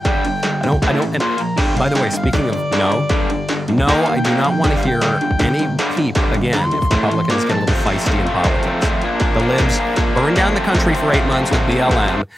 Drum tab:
CC |----------------|x---------------|----------------|----------------|
RD |x-x-x-x-x-x-x-x-|--x-x-x-x-x-x-x-|x-x-x-x-x-x-x-x-|x-x-x-x-x-x-x-x-|
SD |o---o---o---o---|o---o---o---o---|o---o---o---o---|o---o---o---o---|
BD |o------oo-------|o------oo-------|o------oo-------|o------oo-------|

CC |----------------|x---------------|----------------|----------------|
RD |x-x-x-x-x-x-x-x-|x-x-x-x-x-x-x-x-|x-x-x-x-x-x-x-x-|x-x-x-x-x-x-x-x-|
SD |o---o---o---o-o-|o---o---o---o---|o---o---o---o---|o---o---o---o---|
BD |o------oo-------|o---o---o---o---|o---o---o---o---|o---o---o---o---|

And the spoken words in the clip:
I don't, I don't, and by the way, speaking of no, no, I do not want to hear any peep again if Republicans get a little feisty in politics. The libs burned down the country for eight months with BLM.